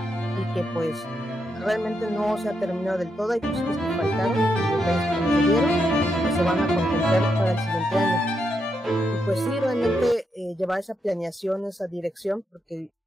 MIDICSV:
0, 0, Header, 1, 5, 480
1, 0, Start_track
1, 0, Key_signature, -1, "major"
1, 0, Tempo, 461538
1, 1085, Tempo, 478088
1, 1569, Time_signature, 4, 2, 24, 8
1, 3484, Key_signature, -1, "minor"
1, 3485, Tempo, 446761
1, 7805, Tempo, 470219
1, 10526, End_track
2, 0, Start_track
2, 0, Title_t, "Violin"
2, 0, Program_c, 0, 40
2, 9, Note_on_c, 0, 79, 54
2, 129, Note_on_c, 0, 77, 60
2, 144, Note_off_c, 0, 79, 0
2, 243, Note_on_c, 0, 74, 56
2, 259, Note_off_c, 0, 77, 0
2, 362, Note_on_c, 0, 75, 50
2, 378, Note_off_c, 0, 74, 0
2, 480, Note_off_c, 0, 75, 0
2, 487, Note_on_c, 0, 77, 53
2, 591, Note_off_c, 0, 77, 0
2, 597, Note_on_c, 0, 74, 58
2, 1327, Note_on_c, 0, 76, 55
2, 1342, Note_off_c, 0, 74, 0
2, 1561, Note_off_c, 0, 76, 0
2, 1567, Note_on_c, 0, 77, 56
2, 2981, Note_off_c, 0, 77, 0
2, 3487, Note_on_c, 0, 74, 85
2, 3535, Note_off_c, 0, 74, 0
2, 3626, Note_on_c, 0, 72, 67
2, 3733, Note_on_c, 0, 74, 73
2, 3750, Note_off_c, 0, 72, 0
2, 3857, Note_off_c, 0, 74, 0
2, 3873, Note_on_c, 0, 76, 59
2, 3980, Note_off_c, 0, 76, 0
2, 3987, Note_on_c, 0, 77, 77
2, 4034, Note_off_c, 0, 77, 0
2, 4128, Note_on_c, 0, 79, 77
2, 4228, Note_on_c, 0, 81, 85
2, 4244, Note_off_c, 0, 79, 0
2, 4347, Note_off_c, 0, 81, 0
2, 4359, Note_on_c, 0, 82, 84
2, 4404, Note_off_c, 0, 82, 0
2, 4460, Note_on_c, 0, 81, 93
2, 4686, Note_off_c, 0, 81, 0
2, 4693, Note_on_c, 0, 79, 80
2, 4779, Note_off_c, 0, 79, 0
2, 4942, Note_on_c, 0, 77, 75
2, 5310, Note_on_c, 0, 76, 70
2, 5326, Note_off_c, 0, 77, 0
2, 5402, Note_off_c, 0, 76, 0
2, 5409, Note_on_c, 0, 74, 96
2, 5770, Note_off_c, 0, 74, 0
2, 5783, Note_on_c, 0, 76, 78
2, 5831, Note_off_c, 0, 76, 0
2, 5887, Note_on_c, 0, 77, 102
2, 6005, Note_off_c, 0, 77, 0
2, 6012, Note_on_c, 0, 76, 93
2, 6129, Note_off_c, 0, 76, 0
2, 6135, Note_on_c, 0, 74, 97
2, 6264, Note_on_c, 0, 77, 92
2, 6280, Note_off_c, 0, 74, 0
2, 6368, Note_on_c, 0, 76, 89
2, 6384, Note_off_c, 0, 77, 0
2, 6491, Note_off_c, 0, 76, 0
2, 6503, Note_on_c, 0, 74, 84
2, 6549, Note_off_c, 0, 74, 0
2, 6613, Note_on_c, 0, 77, 90
2, 6661, Note_off_c, 0, 77, 0
2, 6738, Note_on_c, 0, 76, 73
2, 6849, Note_off_c, 0, 76, 0
2, 6856, Note_on_c, 0, 74, 83
2, 6903, Note_off_c, 0, 74, 0
2, 6981, Note_on_c, 0, 77, 87
2, 7026, Note_off_c, 0, 77, 0
2, 7081, Note_on_c, 0, 76, 82
2, 7130, Note_off_c, 0, 76, 0
2, 7209, Note_on_c, 0, 74, 85
2, 7321, Note_on_c, 0, 76, 110
2, 7337, Note_off_c, 0, 74, 0
2, 7443, Note_off_c, 0, 76, 0
2, 7458, Note_on_c, 0, 73, 88
2, 7503, Note_off_c, 0, 73, 0
2, 7561, Note_on_c, 0, 74, 90
2, 7610, Note_off_c, 0, 74, 0
2, 7697, Note_on_c, 0, 76, 83
2, 7743, Note_off_c, 0, 76, 0
2, 7807, Note_on_c, 0, 77, 92
2, 7852, Note_off_c, 0, 77, 0
2, 7924, Note_on_c, 0, 79, 87
2, 7969, Note_off_c, 0, 79, 0
2, 8027, Note_on_c, 0, 81, 92
2, 8146, Note_off_c, 0, 81, 0
2, 8163, Note_on_c, 0, 82, 91
2, 8274, Note_off_c, 0, 82, 0
2, 8288, Note_on_c, 0, 81, 107
2, 8628, Note_off_c, 0, 81, 0
2, 8640, Note_on_c, 0, 79, 87
2, 8684, Note_off_c, 0, 79, 0
2, 8752, Note_on_c, 0, 77, 83
2, 8864, Note_off_c, 0, 77, 0
2, 8876, Note_on_c, 0, 76, 80
2, 8921, Note_off_c, 0, 76, 0
2, 8982, Note_on_c, 0, 74, 79
2, 9100, Note_off_c, 0, 74, 0
2, 9108, Note_on_c, 0, 72, 71
2, 9156, Note_off_c, 0, 72, 0
2, 9218, Note_on_c, 0, 72, 88
2, 9708, Note_on_c, 0, 73, 76
2, 9723, Note_off_c, 0, 72, 0
2, 10526, Note_off_c, 0, 73, 0
2, 10526, End_track
3, 0, Start_track
3, 0, Title_t, "Violin"
3, 0, Program_c, 1, 40
3, 134, Note_on_c, 1, 65, 50
3, 594, Note_off_c, 1, 65, 0
3, 598, Note_on_c, 1, 65, 43
3, 1086, Note_on_c, 1, 64, 41
3, 1101, Note_off_c, 1, 65, 0
3, 1563, Note_off_c, 1, 64, 0
3, 1569, Note_on_c, 1, 65, 46
3, 3244, Note_off_c, 1, 65, 0
3, 3480, Note_on_c, 1, 62, 77
3, 3530, Note_off_c, 1, 62, 0
3, 3606, Note_on_c, 1, 60, 55
3, 3726, Note_on_c, 1, 62, 60
3, 3742, Note_off_c, 1, 60, 0
3, 3847, Note_off_c, 1, 62, 0
3, 3854, Note_on_c, 1, 64, 68
3, 3972, Note_off_c, 1, 64, 0
3, 3978, Note_on_c, 1, 65, 82
3, 4028, Note_off_c, 1, 65, 0
3, 4098, Note_on_c, 1, 67, 63
3, 4212, Note_off_c, 1, 67, 0
3, 4218, Note_on_c, 1, 69, 65
3, 4267, Note_off_c, 1, 69, 0
3, 4343, Note_on_c, 1, 70, 76
3, 4391, Note_off_c, 1, 70, 0
3, 4462, Note_on_c, 1, 69, 80
3, 4548, Note_off_c, 1, 69, 0
3, 4696, Note_on_c, 1, 67, 86
3, 4930, Note_off_c, 1, 67, 0
3, 4937, Note_on_c, 1, 65, 81
3, 5290, Note_off_c, 1, 65, 0
3, 5296, Note_on_c, 1, 64, 81
3, 5347, Note_off_c, 1, 64, 0
3, 5424, Note_on_c, 1, 62, 89
3, 5771, Note_off_c, 1, 62, 0
3, 5778, Note_on_c, 1, 64, 81
3, 5903, Note_on_c, 1, 65, 94
3, 5919, Note_off_c, 1, 64, 0
3, 6016, Note_off_c, 1, 65, 0
3, 6022, Note_on_c, 1, 64, 71
3, 6069, Note_off_c, 1, 64, 0
3, 6143, Note_on_c, 1, 62, 80
3, 6263, Note_on_c, 1, 65, 78
3, 6279, Note_off_c, 1, 62, 0
3, 6369, Note_off_c, 1, 65, 0
3, 6376, Note_on_c, 1, 64, 81
3, 6423, Note_off_c, 1, 64, 0
3, 6503, Note_on_c, 1, 62, 76
3, 6549, Note_off_c, 1, 62, 0
3, 6621, Note_on_c, 1, 65, 89
3, 6735, Note_off_c, 1, 65, 0
3, 6744, Note_on_c, 1, 64, 72
3, 6789, Note_off_c, 1, 64, 0
3, 6855, Note_on_c, 1, 62, 90
3, 6902, Note_off_c, 1, 62, 0
3, 6980, Note_on_c, 1, 65, 82
3, 7026, Note_off_c, 1, 65, 0
3, 7094, Note_on_c, 1, 64, 70
3, 7216, Note_on_c, 1, 62, 77
3, 7232, Note_off_c, 1, 64, 0
3, 7331, Note_off_c, 1, 62, 0
3, 7342, Note_on_c, 1, 64, 78
3, 7555, Note_off_c, 1, 64, 0
3, 8272, Note_on_c, 1, 67, 68
3, 8492, Note_off_c, 1, 67, 0
3, 9218, Note_on_c, 1, 69, 62
3, 9452, Note_off_c, 1, 69, 0
3, 10214, Note_on_c, 1, 69, 65
3, 10432, Note_off_c, 1, 69, 0
3, 10526, End_track
4, 0, Start_track
4, 0, Title_t, "Viola"
4, 0, Program_c, 2, 41
4, 123, Note_on_c, 2, 60, 49
4, 581, Note_off_c, 2, 60, 0
4, 587, Note_on_c, 2, 58, 41
4, 1070, Note_off_c, 2, 58, 0
4, 1089, Note_on_c, 2, 58, 45
4, 1580, Note_on_c, 2, 57, 51
4, 1595, Note_off_c, 2, 58, 0
4, 3283, Note_off_c, 2, 57, 0
4, 3493, Note_on_c, 2, 62, 77
4, 3540, Note_off_c, 2, 62, 0
4, 3623, Note_on_c, 2, 60, 59
4, 3737, Note_off_c, 2, 60, 0
4, 3742, Note_on_c, 2, 62, 58
4, 3790, Note_off_c, 2, 62, 0
4, 3871, Note_on_c, 2, 64, 67
4, 3990, Note_on_c, 2, 65, 76
4, 4006, Note_off_c, 2, 64, 0
4, 4108, Note_off_c, 2, 65, 0
4, 4117, Note_on_c, 2, 67, 73
4, 4163, Note_off_c, 2, 67, 0
4, 4233, Note_on_c, 2, 69, 75
4, 4356, Note_on_c, 2, 70, 69
4, 4372, Note_off_c, 2, 69, 0
4, 4463, Note_on_c, 2, 69, 84
4, 4479, Note_off_c, 2, 70, 0
4, 4696, Note_on_c, 2, 67, 74
4, 4713, Note_off_c, 2, 69, 0
4, 4943, Note_on_c, 2, 65, 86
4, 4959, Note_off_c, 2, 67, 0
4, 5309, Note_on_c, 2, 64, 73
4, 5325, Note_off_c, 2, 65, 0
4, 5425, Note_on_c, 2, 62, 88
4, 5441, Note_off_c, 2, 64, 0
4, 5784, Note_on_c, 2, 64, 75
4, 5800, Note_off_c, 2, 62, 0
4, 5903, Note_off_c, 2, 64, 0
4, 5909, Note_on_c, 2, 65, 97
4, 5955, Note_off_c, 2, 65, 0
4, 6028, Note_on_c, 2, 64, 78
4, 6141, Note_on_c, 2, 62, 76
4, 6157, Note_off_c, 2, 64, 0
4, 6258, Note_off_c, 2, 62, 0
4, 6269, Note_on_c, 2, 65, 80
4, 6380, Note_off_c, 2, 65, 0
4, 6387, Note_on_c, 2, 64, 71
4, 6500, Note_on_c, 2, 62, 78
4, 6516, Note_off_c, 2, 64, 0
4, 6611, Note_off_c, 2, 62, 0
4, 6618, Note_on_c, 2, 65, 79
4, 6665, Note_off_c, 2, 65, 0
4, 6728, Note_on_c, 2, 64, 70
4, 6847, Note_off_c, 2, 64, 0
4, 6862, Note_on_c, 2, 62, 92
4, 6908, Note_off_c, 2, 62, 0
4, 6974, Note_on_c, 2, 65, 84
4, 7021, Note_off_c, 2, 65, 0
4, 7097, Note_on_c, 2, 64, 75
4, 7214, Note_on_c, 2, 62, 65
4, 7230, Note_off_c, 2, 64, 0
4, 7330, Note_off_c, 2, 62, 0
4, 7338, Note_on_c, 2, 61, 81
4, 7554, Note_off_c, 2, 61, 0
4, 8276, Note_on_c, 2, 62, 71
4, 8494, Note_off_c, 2, 62, 0
4, 9224, Note_on_c, 2, 64, 64
4, 9455, Note_off_c, 2, 64, 0
4, 9722, Note_on_c, 2, 64, 70
4, 9855, Note_on_c, 2, 61, 63
4, 9870, Note_off_c, 2, 64, 0
4, 9974, Note_on_c, 2, 62, 64
4, 9989, Note_off_c, 2, 61, 0
4, 10091, Note_off_c, 2, 62, 0
4, 10108, Note_on_c, 2, 64, 68
4, 10218, Note_on_c, 2, 65, 76
4, 10233, Note_off_c, 2, 64, 0
4, 10355, Note_on_c, 2, 67, 65
4, 10370, Note_off_c, 2, 65, 0
4, 10466, Note_on_c, 2, 69, 67
4, 10482, Note_off_c, 2, 67, 0
4, 10526, Note_off_c, 2, 69, 0
4, 10526, End_track
5, 0, Start_track
5, 0, Title_t, "Cello"
5, 0, Program_c, 3, 42
5, 0, Note_on_c, 3, 45, 48
5, 608, Note_on_c, 3, 46, 44
5, 623, Note_off_c, 3, 45, 0
5, 1085, Note_on_c, 3, 48, 42
5, 1100, Note_off_c, 3, 46, 0
5, 1560, Note_off_c, 3, 48, 0
5, 1566, Note_on_c, 3, 41, 37
5, 3242, Note_off_c, 3, 41, 0
5, 3480, Note_on_c, 3, 38, 71
5, 3530, Note_off_c, 3, 38, 0
5, 3594, Note_on_c, 3, 36, 55
5, 3647, Note_off_c, 3, 36, 0
5, 3722, Note_on_c, 3, 38, 59
5, 3773, Note_off_c, 3, 38, 0
5, 3846, Note_on_c, 3, 40, 61
5, 3968, Note_on_c, 3, 41, 64
5, 3984, Note_off_c, 3, 40, 0
5, 4088, Note_off_c, 3, 41, 0
5, 4094, Note_on_c, 3, 43, 67
5, 4144, Note_off_c, 3, 43, 0
5, 4213, Note_on_c, 3, 45, 74
5, 4264, Note_off_c, 3, 45, 0
5, 4334, Note_on_c, 3, 46, 71
5, 4450, Note_off_c, 3, 46, 0
5, 4456, Note_on_c, 3, 45, 86
5, 4542, Note_off_c, 3, 45, 0
5, 4703, Note_on_c, 3, 43, 72
5, 4789, Note_off_c, 3, 43, 0
5, 4938, Note_on_c, 3, 41, 83
5, 5298, Note_on_c, 3, 40, 81
5, 5314, Note_off_c, 3, 41, 0
5, 5416, Note_off_c, 3, 40, 0
5, 5423, Note_on_c, 3, 38, 77
5, 5779, Note_on_c, 3, 40, 84
5, 5796, Note_off_c, 3, 38, 0
5, 5895, Note_on_c, 3, 41, 84
5, 5911, Note_off_c, 3, 40, 0
5, 6014, Note_on_c, 3, 40, 74
5, 6030, Note_off_c, 3, 41, 0
5, 6117, Note_off_c, 3, 40, 0
5, 6124, Note_on_c, 3, 38, 86
5, 6174, Note_off_c, 3, 38, 0
5, 6248, Note_on_c, 3, 41, 78
5, 6298, Note_off_c, 3, 41, 0
5, 6374, Note_on_c, 3, 40, 79
5, 6485, Note_on_c, 3, 38, 70
5, 6501, Note_off_c, 3, 40, 0
5, 6598, Note_off_c, 3, 38, 0
5, 6605, Note_on_c, 3, 41, 84
5, 6715, Note_on_c, 3, 40, 65
5, 6731, Note_off_c, 3, 41, 0
5, 6843, Note_off_c, 3, 40, 0
5, 6848, Note_on_c, 3, 38, 90
5, 6897, Note_off_c, 3, 38, 0
5, 6959, Note_on_c, 3, 41, 81
5, 7073, Note_off_c, 3, 41, 0
5, 7080, Note_on_c, 3, 40, 72
5, 7201, Note_off_c, 3, 40, 0
5, 7209, Note_on_c, 3, 38, 75
5, 7256, Note_off_c, 3, 38, 0
5, 7319, Note_on_c, 3, 45, 74
5, 7719, Note_off_c, 3, 45, 0
5, 8267, Note_on_c, 3, 46, 77
5, 8663, Note_off_c, 3, 46, 0
5, 9222, Note_on_c, 3, 45, 58
5, 9636, Note_off_c, 3, 45, 0
5, 10216, Note_on_c, 3, 40, 70
5, 10526, Note_off_c, 3, 40, 0
5, 10526, End_track
0, 0, End_of_file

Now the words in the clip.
y que pues realmente no se ha terminado del todo, hay cositas que faltaron y detalles que también se dieron, que se van a contemplar para el siguiente año. Y pues sí, realmente eh, llevar esa planeación, esa dirección, porque